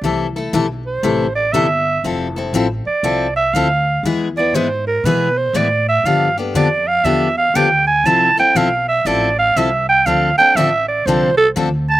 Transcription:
X:1
M:4/4
L:1/8
Q:"Swing" 1/4=120
K:Flyd
V:1 name="Clarinet"
z3 c2 d e2 | z3 d2 e f2 | z d c _B =B c d e | f A d f e f g ^g |
a g f e d f e g | f g e d c A z a |]
V:2 name="Steel-string acoustic guitar"
[C,E,A,EA] [A,EA] [C,E,A,EA] z [C,E,A,EA] z [C,E,A,EA] z | [F,CEA] [CEA] [F,CEA] z [F,CEA] z [F,CEA] z | [E,^G,B,E^G] [B,EG] [E,G,B,EG] z [E,G,B,EG] z [E,G,B,EG] z | [D,F,B,DG] [B,DG] [D,F,B,DG] z [D,F,B,DG] z [D,F,B,DG] z |
[F,CEA] [CEA] [F,CEA] z [F,CEA] z [F,CEA] z | [D,F,CDA] [CDA] [D,F,CDA] z [D,F,CDA] z [D,F,CDA] z |]
V:3 name="Upright bass" clef=bass
C,,2 B,,,2 A,,,2 G,,,2 | F,,,2 A,,, z C,,2 D,,2 | E,,2 ^G,,2 B,,2 A,,2 | G,,2 F,,2 E,,2 D,,2 |
C,, z B,,,2 A,,,2 C,,2 | D,, z A,,,2 C,,2 D,,2 |]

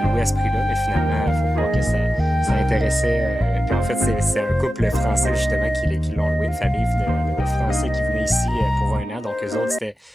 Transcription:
X:1
M:4/4
L:1/16
Q:"Swing 16ths" 1/4=98
K:Cm
V:1 name="Flute"
g2 g6 f2 e4 g2- | g2 e4 f6 c2 c e | f2 e6 e2 f6 | g2 f e3 g b3 z2 c2 c e |]
V:2 name="Synth keys"
[G,CDc]6 [F,B,EB]4 [F,B,EA]4 z2 | [G,CEB]6 z2 [A,CFc]2 [A,CFc]4 z2 | [B,EGc]2 [B,DEGc]6 z6 [B,EGc]2 | [B,EGe]2 [B,DEGe]6 z6 [B,EGc]2 |]
V:3 name="Fingered electric bass" clef=bass
G,,,6 E,,2 E,,3 C,, B,,,2 E,,2 | C,,6 B,,,2 F,,, z G,,, A,,, z F,,, z B,,, | C,,6 E,,2 E,,3 C,, B,,,2 E,,2 | C,,6 B,,,2 C,,3 z4 z |]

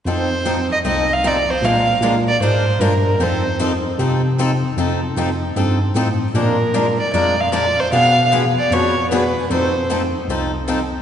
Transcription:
X:1
M:4/4
L:1/8
Q:"Swing" 1/4=153
K:Fmix
V:1 name="Violin"
c3 e e f d c | f2 z d c2 B2 | c2 z6 | z8 |
B3 d d f d c | f2 z d _d2 =B2 | c2 z6 |]
V:2 name="Steel-string acoustic guitar"
[F,CEA] z [F,CEA] z [F,CEA] z [F,CEA] z | [F,_A,DFB] z [F,A,DFB] z [F,A,DFB] z [F,A,DFB] z | [F,CEA] z [F,CEA] z [F,CEA] z [F,CEA] z | [F,CEA] z [F,CEA] z [F,CEA] z [F,CEA] z |
[F,_A,DFB] z [F,A,DFB] z [F,A,DFB] z [F,A,DFB] z | [=B,,F,=B,D^G=B] z [B,,F,B,DGB] z [B,,F,B,DGB] z [B,,F,B,DGB] z | [F,CEA] z [F,CEA] z [F,CEA] z [F,CEA] z |]
V:3 name="Steel-string acoustic guitar"
[F,CEA] z [F,CEA] z [F,CEA] z [F,CEA] z | [F,_A,DFB] z [F,A,DFB] z [F,A,DFB] z [F,A,DFB] z | [F,CEA] z [F,CEA] z [F,CEA] z [F,CEA] z | [F,CEA] z [F,CEA] z [F,CEA] z [F,CEA] z |
[F,_A,DFB] z [F,A,DFB] z [F,A,DFB] z [F,A,DFB] z | [=B,,F,=B,D^G=B] z [B,,F,B,DGB] z [B,,F,B,DGB] z [B,,F,B,DGB] z | [F,CEA] z [F,CEA] z [F,CEA] z [F,CEA] z |]
V:4 name="Tine electric piano" clef=bass
F,,4 C,,4 | B,,2 B,,2 _A,,2 G,,2 | F,,4 C,4 | F,,2 F,,2 G,,2 A,,2 |
B,,4 F,,4 | =B,,4 F,,4 | F,,4 C,,4 |]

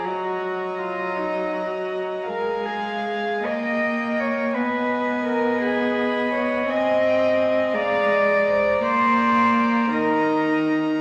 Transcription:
X:1
M:6/8
L:1/8
Q:3/8=55
K:Abdor
V:1 name="Violin"
b6 | a3 =g3 | a3 c'3 | [K:Ablyd] a g a b3- |
b6 |]
V:2 name="Violin"
e6 | f3 e3 | e6- | [K:Ablyd] e3 f e c |
d3 e3 |]
V:3 name="Cello"
G2 F E G2 | B A2 e2 d | c2 B A2 d | [K:Ablyd] e3 d3 |
c3 B z2 |]
V:4 name="Viola"
G,6 | A,3 B,3 | C6 | [K:Ablyd] C3 A,3 |
B,3 E,3 |]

